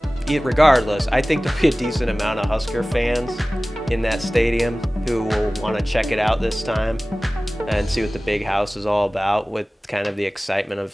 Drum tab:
CC |----------------|----------------|----------------|----------------|
HH |--o---o---o---o-|--o---o---o---o-|--o---o---o---o-|--o---o---o---o-|
CP |------------x---|------------x---|------------x---|------------x---|
CG |-----O-----O----|-O-----O-----O--|---O-----O-----O|-----O-----O----|
BD |o---o---o---o---|o---o---o---o---|o---o---o---o---|o---o---o---o---|

CC |x---------------|
HH |----------------|
CP |----------------|
CG |----------------|
BD |o---------------|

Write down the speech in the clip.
it, regardless, I think there'll be a decent amount of Husker fans in that stadium who will want to check it out this time and see what the big house is all about with kind of the excitement of